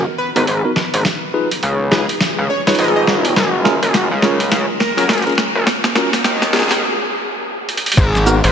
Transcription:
0.18 0.30 B4 medium
0.36 0.46 G#1 loud
0.36 0.42 B3 medium
0.36 0.42 D#4 medium
0.36 0.42 F#4 medium
0.36 0.42 A#4 medium
0.36 0.44 B4 medium
0.36 closed hi-hat medium
0.47 0.63 G#1 loud
0.47 closed hi-hat medium
0.65 0.71 B3 medium
0.65 0.71 D#4 medium
0.65 0.71 F#4 medium
0.65 0.71 A#4 medium
0.76 snare medium
0.94 1.04 G#1 loud
0.94 closed hi-hat medium
1.05 snare medium
1.05 closed hi-hat medium
1.34 1.48 D#4 medium
1.34 1.48 F4 medium
1.34 1.48 G#4 medium
1.34 1.48 B4 medium
1.51 closed hi-hat medium
1.63 2.07 C#2 loud
1.63 closed hi-hat medium
1.91 2.01 D#4 medium
1.91 2.01 F4 medium
1.91 2.07 G#4 medium
1.91 2.01 G#4 medium
1.91 2.01 B4 medium
1.91 snare medium
2.09 closed hi-hat medium
2.21 snare medium
2.21 closed hi-hat medium
2.39 2.48 C#2 loud
2.50 2.61 C#5 medium
2.67 3.35 D#4 medium
2.67 3.35 F4 medium
2.67 3.35 G#4 medium
2.67 3.35 B4 loud
2.67 2.75 C#5 medium
2.67 snare medium
2.67 closed hi-hat medium
2.69 closed hi-hat medium
2.75 closed hi-hat soft
2.79 3.34 G#1 loud
2.79 2.90 D#5 medium
2.79 closed hi-hat medium
2.84 closed hi-hat soft
2.88 closed hi-hat soft
2.96 3.03 D#5 medium
3.07 snare medium
3.25 closed hi-hat medium
3.36 3.80 F#1 medium
3.36 snare medium
3.36 closed hi-hat medium
3.64 3.74 C#4 loud
3.64 3.74 F4 medium
3.64 3.74 G#4 medium
3.64 3.74 A#4 loud
3.64 snare medium
3.83 4.09 F#1 medium
3.83 closed hi-hat medium
3.94 snare medium
3.94 closed hi-hat medium
4.11 4.50 C#2 loud
4.22 4.37 C#4 medium
4.22 4.37 F4 medium
4.22 4.37 G#4 medium
4.22 4.37 A#4 medium
4.22 snare medium
4.40 closed hi-hat medium
4.52 4.66 C#2 medium
4.52 snare medium
4.52 closed hi-hat medium
4.80 4.91 A#4 medium
4.80 snare medium
4.97 5.07 F#2 medium
4.97 5.03 C#4 medium
4.97 5.03 F4 medium
4.97 5.03 G#4 medium
4.97 5.05 A#4 medium
4.97 5.04 A#4 loud
4.97 closed hi-hat medium
5.09 5.24 F#1 loud
5.09 snare medium
5.09 closed hi-hat medium
5.13 closed hi-hat soft
5.18 closed hi-hat soft
5.22 5.32 G#4 medium
5.22 5.32 A#4 medium
5.22 closed hi-hat soft
5.26 5.32 C#4 medium
5.26 5.32 F4 medium
5.26 closed hi-hat soft
5.30 closed hi-hat soft
5.32 closed hi-hat soft
5.35 snare medium
5.35 closed hi-hat soft
5.55 5.65 F#1 loud
5.67 snare medium
5.67 closed hi-hat medium
5.84 snare medium
5.95 6.10 C#4 medium
5.95 6.10 F4 medium
5.95 6.10 F#4 medium
5.95 6.10 A#4 medium
5.95 snare medium
6.13 snare medium
6.13 closed hi-hat medium
6.24 6.68 D#2 loud
6.24 snare loud
6.24 closed hi-hat medium
6.42 snare medium
6.53 6.62 C#4 medium
6.53 6.62 F4 medium
6.53 6.62 F#4 medium
6.53 6.69 G#4 loud
6.53 6.62 A#4 medium
6.53 snare medium
6.56 snare medium
6.59 snare medium
6.62 snare soft
6.68 snare soft
6.71 6.82 D#2 loud
6.71 snare medium
6.71 closed hi-hat medium
7.69 closed hi-hat medium
7.77 closed hi-hat medium
7.86 closed hi-hat medium
7.92 closed hi-hat medium
7.97 8.41 G#1 loud
7.97 kick loud
7.97 closed hi-hat medium
7.97 crash loud
7.97 shaker soft
8.15 snare soft
8.15 shaker soft
8.26 8.35 B3 loud
8.26 8.35 D#4 medium
8.26 8.36 F#4 medium
8.26 8.35 A#4 loud
8.26 shaker medium
8.44 8.51 G#1 medium
8.44 closed hi-hat medium

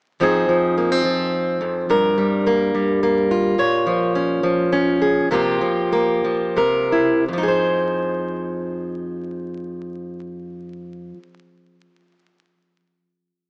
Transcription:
0.20 1.60 F2 medium
0.20 0.48 F3 soft
0.20 0.77 C4 soft
0.20 1.87 D#4 soft
0.20 1.87 G#4 medium
0.49 1.05 F3 soft
0.77 0.92 A#3 soft
0.92 1.90 C4 soft
1.05 2.17 F3 soft
1.61 1.89 F2 soft
1.90 3.54 G2 medium
1.90 3.59 A#4 medium
2.18 2.73 G3 soft
2.47 3.03 A#3 soft
2.75 3.55 G3 soft
3.03 4.15 A#3 soft
3.31 5.01 F4 soft
3.58 5.28 A#2 medium
3.58 5.28 C#5 medium
3.87 4.42 F3 soft
4.15 4.71 C#4 soft
4.43 5.30 F3 medium
4.73 5.28 C#4 soft
5.02 5.28 G#4 soft
5.31 5.61 C3 medium
5.31 5.60 F3 medium
5.31 5.91 A#3 soft
5.31 6.55 F4 soft
5.31 6.57 G4 medium
5.61 6.23 F3 soft
5.93 6.92 A#3 soft
6.24 6.58 F3 soft
6.57 7.27 C3 medium
6.57 7.23 A#4 medium
6.92 7.24 E4 soft
7.28 11.12 F2 medium
7.33 11.17 F3 soft
7.38 11.22 D#4 soft
7.43 11.27 G#4 soft
7.48 11.32 C5 soft

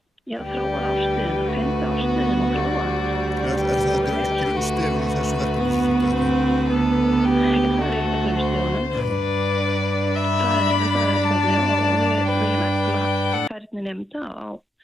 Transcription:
0.40 4.53 D2 soft
0.40 1.49 G3 soft
0.40 1.49 G4 soft
0.40 2.56 B4 soft
1.48 2.03 A3 soft
1.48 3.57 F#4 soft
2.02 2.56 B3 soft
2.55 4.56 G3 soft
2.55 3.58 D5 soft
3.56 4.05 G4 soft
3.56 7.80 B4 soft
4.06 4.58 G4 soft
4.56 8.71 D2 soft
4.56 5.62 A3 soft
4.56 5.07 F#4 soft
5.07 6.67 F#4 soft
5.60 6.14 B3 soft
6.14 6.71 C4 medium
6.70 7.82 B3 soft
6.70 7.26 A4 soft
7.25 7.83 G4 soft
7.81 8.76 A3 soft
7.81 8.76 F#4 soft
7.81 8.38 A4 soft
8.38 8.99 C5 soft
8.97 13.35 G2 soft
8.97 13.47 D4 soft
8.97 10.18 B4 soft
8.97 10.17 D5 soft
10.16 10.71 E5 soft
10.16 11.25 B5 medium
10.70 12.29 D5 soft
11.23 12.28 A5 medium
12.28 12.79 B4 soft
12.28 13.35 G5 medium
12.80 13.34 B4 soft
13.33 13.47 A2 soft
13.33 13.47 A4 soft
13.33 13.47 F#5 medium

